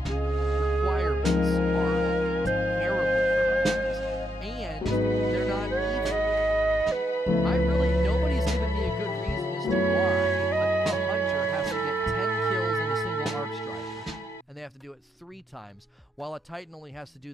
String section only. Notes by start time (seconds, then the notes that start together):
0.06 C4 D#5 F5 G#5
4.88 G#4 F#5 B5
7.29 A4 C#5 E5
9.68 E4 A4 G#5